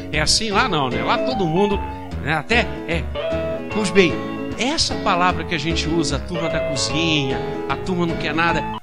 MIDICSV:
0, 0, Header, 1, 5, 480
1, 0, Start_track
1, 0, Key_signature, 3, "major"
1, 0, Tempo, 398671
1, 618, Time_signature, 4, 2, 24, 8
1, 10574, End_track
2, 0, Start_track
2, 0, Title_t, "Clean electric guitar"
2, 0, Program_c, 0, 27
2, 621, Note_on_c, 0, 69, 87
2, 1085, Note_off_c, 0, 69, 0
2, 1108, Note_on_c, 0, 72, 100
2, 1392, Note_on_c, 0, 76, 80
2, 1395, Note_off_c, 0, 72, 0
2, 1570, Note_off_c, 0, 76, 0
2, 1582, Note_on_c, 0, 79, 84
2, 1872, Note_off_c, 0, 79, 0
2, 1881, Note_on_c, 0, 81, 83
2, 2520, Note_off_c, 0, 81, 0
2, 3791, Note_on_c, 0, 71, 81
2, 3796, Note_on_c, 0, 76, 93
2, 3955, Note_off_c, 0, 71, 0
2, 3964, Note_off_c, 0, 76, 0
2, 3970, Note_on_c, 0, 71, 69
2, 3978, Note_on_c, 0, 76, 81
2, 4270, Note_off_c, 0, 71, 0
2, 4270, Note_on_c, 0, 68, 76
2, 4282, Note_off_c, 0, 76, 0
2, 4282, Note_on_c, 0, 73, 83
2, 4445, Note_off_c, 0, 73, 0
2, 4449, Note_off_c, 0, 68, 0
2, 4454, Note_on_c, 0, 69, 82
2, 4463, Note_on_c, 0, 73, 80
2, 4737, Note_off_c, 0, 69, 0
2, 4744, Note_off_c, 0, 73, 0
2, 4759, Note_on_c, 0, 73, 88
2, 6157, Note_off_c, 0, 73, 0
2, 7641, Note_on_c, 0, 72, 94
2, 7650, Note_on_c, 0, 76, 103
2, 7809, Note_off_c, 0, 72, 0
2, 7813, Note_off_c, 0, 76, 0
2, 7821, Note_on_c, 0, 72, 86
2, 7833, Note_on_c, 0, 76, 86
2, 8102, Note_off_c, 0, 72, 0
2, 8116, Note_off_c, 0, 76, 0
2, 8130, Note_on_c, 0, 69, 80
2, 8136, Note_on_c, 0, 73, 101
2, 8292, Note_off_c, 0, 69, 0
2, 8292, Note_off_c, 0, 73, 0
2, 8300, Note_on_c, 0, 68, 77
2, 8306, Note_on_c, 0, 73, 88
2, 8580, Note_off_c, 0, 68, 0
2, 8595, Note_off_c, 0, 73, 0
2, 8610, Note_on_c, 0, 68, 92
2, 10002, Note_off_c, 0, 68, 0
2, 10215, Note_on_c, 0, 81, 101
2, 10520, Note_off_c, 0, 81, 0
2, 10520, Note_on_c, 0, 83, 80
2, 10574, Note_off_c, 0, 83, 0
2, 10574, End_track
3, 0, Start_track
3, 0, Title_t, "Steel-string acoustic guitar"
3, 0, Program_c, 1, 25
3, 0, Note_on_c, 1, 42, 79
3, 121, Note_off_c, 1, 42, 0
3, 160, Note_on_c, 1, 44, 78
3, 611, Note_off_c, 1, 44, 0
3, 614, Note_on_c, 1, 45, 81
3, 1097, Note_on_c, 1, 52, 85
3, 1097, Note_on_c, 1, 57, 88
3, 1106, Note_on_c, 1, 61, 94
3, 1113, Note_on_c, 1, 64, 89
3, 1377, Note_off_c, 1, 64, 0
3, 1387, Note_off_c, 1, 52, 0
3, 1387, Note_off_c, 1, 57, 0
3, 1391, Note_off_c, 1, 61, 0
3, 1392, Note_on_c, 1, 64, 66
3, 1419, Note_on_c, 1, 61, 50
3, 1540, Note_off_c, 1, 45, 0
3, 1567, Note_off_c, 1, 64, 0
3, 1567, Note_on_c, 1, 44, 91
3, 1581, Note_off_c, 1, 61, 0
3, 2035, Note_off_c, 1, 44, 0
3, 2058, Note_on_c, 1, 42, 83
3, 2521, Note_off_c, 1, 42, 0
3, 2543, Note_on_c, 1, 40, 89
3, 3017, Note_on_c, 1, 50, 83
3, 3026, Note_on_c, 1, 56, 85
3, 3036, Note_on_c, 1, 59, 86
3, 3036, Note_on_c, 1, 64, 86
3, 3300, Note_off_c, 1, 64, 0
3, 3307, Note_off_c, 1, 50, 0
3, 3312, Note_off_c, 1, 56, 0
3, 3314, Note_on_c, 1, 64, 54
3, 3317, Note_off_c, 1, 59, 0
3, 3341, Note_on_c, 1, 59, 52
3, 3466, Note_off_c, 1, 40, 0
3, 3489, Note_off_c, 1, 64, 0
3, 3503, Note_off_c, 1, 59, 0
3, 3505, Note_on_c, 1, 47, 85
3, 3975, Note_on_c, 1, 50, 77
3, 3984, Note_on_c, 1, 56, 84
3, 3993, Note_on_c, 1, 59, 99
3, 3996, Note_on_c, 1, 64, 99
3, 4266, Note_off_c, 1, 50, 0
3, 4271, Note_off_c, 1, 56, 0
3, 4275, Note_off_c, 1, 59, 0
3, 4277, Note_off_c, 1, 64, 0
3, 4290, Note_on_c, 1, 64, 59
3, 4310, Note_on_c, 1, 59, 49
3, 4427, Note_off_c, 1, 47, 0
3, 4457, Note_off_c, 1, 64, 0
3, 4468, Note_off_c, 1, 59, 0
3, 4473, Note_on_c, 1, 45, 94
3, 4932, Note_on_c, 1, 52, 87
3, 4936, Note_on_c, 1, 57, 93
3, 4950, Note_on_c, 1, 61, 83
3, 4954, Note_on_c, 1, 64, 83
3, 5225, Note_off_c, 1, 52, 0
3, 5227, Note_off_c, 1, 57, 0
3, 5234, Note_off_c, 1, 61, 0
3, 5236, Note_off_c, 1, 64, 0
3, 5256, Note_on_c, 1, 64, 59
3, 5280, Note_on_c, 1, 61, 50
3, 5391, Note_off_c, 1, 45, 0
3, 5421, Note_off_c, 1, 64, 0
3, 5433, Note_off_c, 1, 61, 0
3, 5437, Note_on_c, 1, 40, 84
3, 5892, Note_on_c, 1, 52, 81
3, 5902, Note_on_c, 1, 57, 87
3, 5912, Note_on_c, 1, 61, 99
3, 5915, Note_on_c, 1, 64, 92
3, 6177, Note_off_c, 1, 64, 0
3, 6185, Note_off_c, 1, 52, 0
3, 6190, Note_off_c, 1, 57, 0
3, 6192, Note_on_c, 1, 64, 67
3, 6195, Note_off_c, 1, 61, 0
3, 6215, Note_on_c, 1, 61, 51
3, 6353, Note_off_c, 1, 40, 0
3, 6369, Note_off_c, 1, 64, 0
3, 6374, Note_on_c, 1, 45, 88
3, 6380, Note_off_c, 1, 61, 0
3, 6863, Note_on_c, 1, 52, 76
3, 6865, Note_on_c, 1, 57, 93
3, 6875, Note_on_c, 1, 61, 86
3, 6875, Note_on_c, 1, 64, 93
3, 7151, Note_off_c, 1, 52, 0
3, 7152, Note_off_c, 1, 57, 0
3, 7157, Note_off_c, 1, 61, 0
3, 7157, Note_off_c, 1, 64, 0
3, 7174, Note_on_c, 1, 64, 66
3, 7196, Note_on_c, 1, 61, 50
3, 7302, Note_off_c, 1, 45, 0
3, 7340, Note_off_c, 1, 64, 0
3, 7341, Note_on_c, 1, 44, 85
3, 7351, Note_off_c, 1, 61, 0
3, 7803, Note_off_c, 1, 44, 0
3, 7828, Note_on_c, 1, 42, 92
3, 8287, Note_off_c, 1, 42, 0
3, 8299, Note_on_c, 1, 40, 91
3, 8784, Note_on_c, 1, 50, 82
3, 8787, Note_on_c, 1, 56, 88
3, 8798, Note_on_c, 1, 59, 94
3, 8801, Note_on_c, 1, 64, 92
3, 9066, Note_off_c, 1, 64, 0
3, 9071, Note_off_c, 1, 50, 0
3, 9073, Note_off_c, 1, 56, 0
3, 9078, Note_off_c, 1, 59, 0
3, 9081, Note_on_c, 1, 64, 63
3, 9105, Note_on_c, 1, 59, 51
3, 9223, Note_off_c, 1, 40, 0
3, 9253, Note_off_c, 1, 64, 0
3, 9265, Note_off_c, 1, 59, 0
3, 9267, Note_on_c, 1, 47, 89
3, 9727, Note_on_c, 1, 50, 74
3, 9740, Note_on_c, 1, 56, 95
3, 9748, Note_on_c, 1, 59, 88
3, 9755, Note_on_c, 1, 64, 104
3, 10022, Note_off_c, 1, 50, 0
3, 10022, Note_off_c, 1, 64, 0
3, 10029, Note_off_c, 1, 56, 0
3, 10032, Note_off_c, 1, 59, 0
3, 10036, Note_on_c, 1, 64, 59
3, 10061, Note_on_c, 1, 59, 53
3, 10187, Note_off_c, 1, 47, 0
3, 10210, Note_off_c, 1, 64, 0
3, 10219, Note_on_c, 1, 45, 93
3, 10223, Note_off_c, 1, 59, 0
3, 10574, Note_off_c, 1, 45, 0
3, 10574, End_track
4, 0, Start_track
4, 0, Title_t, "Upright bass"
4, 0, Program_c, 2, 32
4, 155, Note_on_c, 2, 35, 88
4, 439, Note_off_c, 2, 35, 0
4, 638, Note_on_c, 2, 33, 94
4, 920, Note_off_c, 2, 33, 0
4, 1103, Note_on_c, 2, 32, 96
4, 1393, Note_off_c, 2, 32, 0
4, 1581, Note_on_c, 2, 33, 87
4, 1872, Note_off_c, 2, 33, 0
4, 2065, Note_on_c, 2, 37, 96
4, 2354, Note_off_c, 2, 37, 0
4, 2552, Note_on_c, 2, 40, 88
4, 2838, Note_off_c, 2, 40, 0
4, 3033, Note_on_c, 2, 37, 94
4, 3318, Note_off_c, 2, 37, 0
4, 3514, Note_on_c, 2, 38, 91
4, 3799, Note_off_c, 2, 38, 0
4, 3991, Note_on_c, 2, 40, 81
4, 4278, Note_off_c, 2, 40, 0
4, 4465, Note_on_c, 2, 45, 88
4, 4755, Note_off_c, 2, 45, 0
4, 4934, Note_on_c, 2, 44, 99
4, 5229, Note_off_c, 2, 44, 0
4, 5418, Note_on_c, 2, 45, 92
4, 5701, Note_off_c, 2, 45, 0
4, 5894, Note_on_c, 2, 42, 91
4, 6189, Note_off_c, 2, 42, 0
4, 6379, Note_on_c, 2, 40, 92
4, 6665, Note_off_c, 2, 40, 0
4, 6854, Note_on_c, 2, 38, 95
4, 7149, Note_off_c, 2, 38, 0
4, 7340, Note_on_c, 2, 37, 83
4, 7632, Note_off_c, 2, 37, 0
4, 7829, Note_on_c, 2, 33, 95
4, 8117, Note_off_c, 2, 33, 0
4, 8307, Note_on_c, 2, 28, 93
4, 8595, Note_off_c, 2, 28, 0
4, 8787, Note_on_c, 2, 32, 96
4, 9076, Note_off_c, 2, 32, 0
4, 9261, Note_on_c, 2, 30, 91
4, 9552, Note_off_c, 2, 30, 0
4, 9739, Note_on_c, 2, 32, 92
4, 10031, Note_off_c, 2, 32, 0
4, 10218, Note_on_c, 2, 33, 93
4, 10510, Note_off_c, 2, 33, 0
4, 10574, End_track
5, 0, Start_track
5, 0, Title_t, "Muted upright bass strokes"
5, 455, Note_on_c, 9, 29, 76
5, 576, Note_off_c, 9, 29, 0
5, 936, Note_on_c, 9, 29, 69
5, 1056, Note_off_c, 9, 29, 0
5, 1409, Note_on_c, 9, 29, 73
5, 1529, Note_off_c, 9, 29, 0
5, 1889, Note_on_c, 9, 29, 66
5, 2009, Note_off_c, 9, 29, 0
5, 2369, Note_on_c, 9, 29, 68
5, 2490, Note_off_c, 9, 29, 0
5, 2853, Note_on_c, 9, 29, 72
5, 2973, Note_off_c, 9, 29, 0
5, 3340, Note_on_c, 9, 29, 73
5, 3461, Note_off_c, 9, 29, 0
5, 3820, Note_on_c, 9, 29, 68
5, 3941, Note_off_c, 9, 29, 0
5, 4287, Note_on_c, 9, 29, 72
5, 4408, Note_off_c, 9, 29, 0
5, 4764, Note_on_c, 9, 29, 75
5, 4884, Note_off_c, 9, 29, 0
5, 5249, Note_on_c, 9, 29, 67
5, 5369, Note_off_c, 9, 29, 0
5, 5708, Note_on_c, 9, 29, 64
5, 5828, Note_off_c, 9, 29, 0
5, 6197, Note_on_c, 9, 29, 76
5, 6318, Note_off_c, 9, 29, 0
5, 6672, Note_on_c, 9, 29, 70
5, 6792, Note_off_c, 9, 29, 0
5, 7163, Note_on_c, 9, 29, 72
5, 7283, Note_off_c, 9, 29, 0
5, 7641, Note_on_c, 9, 29, 65
5, 7761, Note_off_c, 9, 29, 0
5, 8124, Note_on_c, 9, 29, 74
5, 8244, Note_off_c, 9, 29, 0
5, 8610, Note_on_c, 9, 29, 70
5, 8730, Note_off_c, 9, 29, 0
5, 9085, Note_on_c, 9, 29, 74
5, 9206, Note_off_c, 9, 29, 0
5, 9561, Note_on_c, 9, 29, 65
5, 9681, Note_off_c, 9, 29, 0
5, 10044, Note_on_c, 9, 29, 72
5, 10164, Note_off_c, 9, 29, 0
5, 10518, Note_on_c, 9, 29, 71
5, 10574, Note_off_c, 9, 29, 0
5, 10574, End_track
0, 0, End_of_file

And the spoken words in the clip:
É assim lá não, né? Lá todo mundo, né? até é. Pois bem, essa palavra que a gente usa, a turma da cozinha, a turma não quer nada,